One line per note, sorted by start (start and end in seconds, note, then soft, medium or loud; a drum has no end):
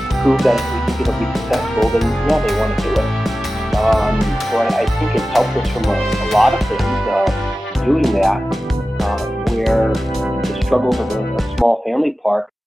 0.00 1.03 B3 medium
0.00 1.97 G5 medium
0.10 0.51 C2 loud
0.10 0.83 C3 medium
0.10 0.77 G3 medium
0.10 0.76 B3 medium
0.10 1.02 B3 medium
0.10 0.77 E4 medium
0.10 0.39 E4 medium
0.10 0.77 G4 medium
0.10 0.39 G4 loud
0.10 1.99 E5 medium
0.10 kick loud
0.10 ride bell medium
0.10 tambourine medium
0.39 0.87 E4 medium
0.39 0.87 G4 medium
0.39 0.84 B4 loud
0.39 snare loud
0.39 clap medium
0.39 ride bell medium
0.39 tambourine soft
0.58 0.98 D2 loud
0.58 clap loud
0.58 ride bell medium
0.58 tambourine loud
0.88 1.53 E4 medium
0.88 1.53 G4 medium
0.88 1.35 A#4 loud
0.88 snare loud
0.88 ride bell medium
0.88 tambourine medium
1.05 1.30 C2 loud
1.05 1.79 C3 medium
1.05 1.29 A#3 medium
1.05 2.00 A#3 medium
1.05 1.29 C4 medium
1.05 1.29 E4 medium
1.05 1.29 G4 medium
1.05 kick loud
1.05 ride bell medium
1.05 tambourine medium
1.34 1.50 A#1 medium
1.34 1.82 A#3 medium
1.34 1.82 C4 medium
1.34 1.82 E4 medium
1.34 1.82 A4 medium
1.34 snare loud
1.34 ride bell medium
1.34 tambourine medium
1.53 1.78 D#1 medium
1.53 1.98 E4 medium
1.53 1.98 G4 medium
1.53 1.98 A#4 loud
1.53 clap loud
1.53 ride bell medium
1.53 tambourine loud
1.82 1.98 E1 medium
1.82 kick medium
1.82 snare loud
1.82 ride bell medium
1.82 tambourine medium
2.00 2.42 F1 loud
2.00 2.67 C4 medium
2.00 2.93 C4 medium
2.00 2.68 D4 medium
2.00 2.93 D4 medium
2.00 2.68 F4 medium
2.00 2.96 G#4 medium
2.00 2.68 G#4 medium
2.00 2.78 G#4 loud
2.00 2.96 D5 medium
2.00 2.96 F5 medium
2.00 kick loud
2.00 ride bell medium
2.00 tambourine medium
2.29 snare loud
2.29 clap medium
2.29 ride bell medium
2.29 tambourine soft
2.49 2.89 G1 medium
2.49 clap loud
2.49 ride bell medium
2.49 tambourine loud
2.78 3.70 C#4 medium
2.78 3.70 E4 medium
2.78 3.70 G4 loud
2.78 snare loud
2.78 ride bell medium
2.78 tambourine soft
2.96 3.21 A1 loud
2.96 3.70 A2 medium
2.96 3.20 C#4 medium
2.96 3.20 E4 medium
2.96 3.20 G4 medium
2.96 3.90 A4 medium
2.96 3.20 A4 medium
2.96 3.91 E5 medium
2.96 3.91 G5 medium
2.96 3.91 C#6 medium
2.96 kick loud
2.96 ride bell medium
2.96 tambourine medium
3.25 3.46 B1 medium
3.25 3.73 C#4 medium
3.25 3.73 E4 medium
3.25 3.73 G4 medium
3.25 3.74 A4 medium
3.25 snare loud
3.25 ride bell medium
3.25 tambourine medium
3.44 3.69 D#1 medium
3.44 clap loud
3.44 ride bell medium
3.44 tambourine loud
3.73 3.89 E1 medium
3.73 4.21 C4 medium
3.73 4.20 D4 medium
3.73 4.21 A4 loud
3.73 kick medium
3.73 snare loud
3.73 ride bell medium
3.73 tambourine medium
3.91 4.33 F1 loud
3.91 4.58 C4 medium
3.91 4.59 D4 medium
3.91 4.59 F4 medium
3.91 5.81 A4 medium
3.91 4.59 A4 medium
3.91 5.81 D5 medium
3.91 5.81 F5 medium
3.91 6.76 C6 medium
3.91 kick loud
3.91 ride bell medium
3.91 tambourine medium
4.21 4.87 C4 medium
4.21 4.87 D4 medium
4.21 4.88 G4 loud
4.21 snare loud
4.21 clap medium
4.21 ride bell medium
4.21 tambourine soft
4.40 4.81 G1 medium
4.40 clap loud
4.40 ride bell medium
4.40 tambourine medium
4.69 snare loud
4.69 ride bell medium
4.69 tambourine medium
4.87 5.12 A1 loud
4.87 5.80 C4 medium
4.87 5.80 D4 medium
4.87 5.61 A4 medium
4.87 kick loud
4.87 ride bell medium
4.87 tambourine medium
5.17 5.33 B1 medium
5.17 5.64 C4 medium
5.17 5.64 D4 medium
5.17 5.65 F4 medium
5.17 5.65 G4 medium
5.17 snare loud
5.17 ride bell medium
5.17 tambourine medium
5.36 5.76 C2 medium
5.36 clap loud
5.36 ride bell medium
5.36 tambourine loud
5.65 kick medium
5.65 snare loud
5.65 ride bell medium
5.65 tambourine medium
5.83 6.24 G1 loud
5.83 6.57 G2 medium
5.83 6.50 C4 medium
5.83 6.50 E4 medium
5.83 6.76 E4 medium
5.83 6.50 G4 medium
5.83 7.73 G4 medium
5.83 6.76 G4 medium
5.83 6.57 C5 loud
5.83 6.50 C5 medium
5.83 6.79 C5 medium
5.83 6.79 E5 medium
5.83 kick loud
5.83 ride bell medium
5.83 tambourine medium
6.12 snare loud
6.12 clap medium
6.12 ride bell medium
6.12 tambourine soft
6.32 6.72 E1 medium
6.32 clap loud
6.32 ride bell medium
6.32 tambourine loud
6.61 7.53 D4 medium
6.61 7.53 F4 medium
6.61 7.53 B4 loud
6.61 kick medium
6.61 snare loud
6.61 ride bell medium
6.61 tambourine medium
6.78 6.99 G1 loud
6.78 6.99 G2 loud
6.78 6.99 D4 medium
6.78 6.99 F4 loud
6.78 6.99 G4 loud
6.78 7.00 B4 loud
6.78 7.74 D5 medium
6.78 7.74 F5 medium
6.78 7.74 B5 medium
6.78 kick loud
6.78 snare loud
6.78 crash medium
7.26 7.47 G1 loud
7.26 7.46 D4 medium
7.26 7.47 F4 loud
7.26 7.47 G4 medium
7.26 7.47 B4 medium
7.26 kick loud
7.26 snare loud
7.26 crash medium
7.74 8.16 C2 loud
7.74 8.48 C3 medium
7.74 11.54 E3 medium
7.74 11.54 G3 medium
7.74 8.42 C4 medium
7.74 7.82 D#4 medium
7.74 8.42 G4 medium
7.74 8.42 B4 medium
7.74 kick medium
7.74 closed hi-hat medium
7.80 8.45 E4 medium
8.04 8.53 E4 loud
8.04 snare medium
8.04 closed hi-hat medium
8.23 8.64 B1 medium
8.23 closed hi-hat medium
8.50 8.80 D3 medium
8.50 8.80 E3 medium
8.50 8.81 B3 medium
8.50 8.71 G4 loud
8.50 snare medium
8.50 closed hi-hat medium
8.70 8.95 C2 medium
8.70 9.04 B4 medium
8.70 kick loud
8.70 closed hi-hat medium
8.99 9.16 D2 medium
8.99 9.47 C4 medium
8.99 9.47 E4 medium
8.99 9.48 G4 medium
8.99 9.04 G#4 medium
8.99 9.19 A4 medium
8.99 9.05 B4 medium
8.99 snare loud
8.99 closed hi-hat medium
9.06 9.51 C5 medium
9.18 9.44 A#1 medium
9.18 9.49 G4 medium
9.18 closed hi-hat medium
9.47 9.64 B1 medium
9.47 9.67 G4 medium
9.47 kick medium
9.47 snare loud
9.47 closed hi-hat medium
9.66 10.07 C2 medium
9.66 10.40 C3 medium
9.66 10.91 G3 soft
9.66 11.57 A3 medium
9.66 9.73 B3 medium
9.66 10.62 C4 medium
9.66 10.33 E4 medium
9.66 10.40 E4 medium
9.66 10.34 G4 medium
9.66 10.34 A4 medium
9.66 11.55 B4 medium
9.66 kick medium
9.66 closed hi-hat medium
9.71 10.36 C4 medium
9.95 snare medium
9.95 closed hi-hat medium
10.14 10.55 B1 medium
10.14 closed hi-hat medium
10.44 10.61 D4 medium
10.44 snare medium
10.44 closed hi-hat medium
10.62 10.87 A1 medium
10.62 10.90 C4 medium
10.62 kick loud
10.62 closed hi-hat medium
10.91 11.08 D2 medium
10.91 11.08 C3 soft
10.91 11.09 G3 soft
10.91 11.09 B3 soft
10.91 11.39 C4 medium
10.91 11.39 E4 medium
10.91 11.40 G4 medium
10.91 11.40 A4 medium
10.91 snare loud
10.91 closed hi-hat medium
11.10 11.35 C2 medium
11.10 11.40 E4 medium
11.10 closed hi-hat medium
11.39 11.55 C#2 medium
11.39 11.62 D4 medium
11.39 kick medium
11.39 snare loud
11.39 closed hi-hat medium
11.57 11.62 D2 loud
11.57 11.62 D3 medium
11.57 11.62 E3 medium
11.57 11.62 F#3 medium
11.57 11.62 C4 medium
11.57 11.62 D4 medium
11.57 11.62 F#4 medium
11.57 kick loud
11.57 closed hi-hat medium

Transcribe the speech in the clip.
prove that we think it'll be successful, then yeah, they want to do it. Um, so I, I, think it's helped us from a, a lot of things um, to doing that. Um, where the struggles of a, a, small family park,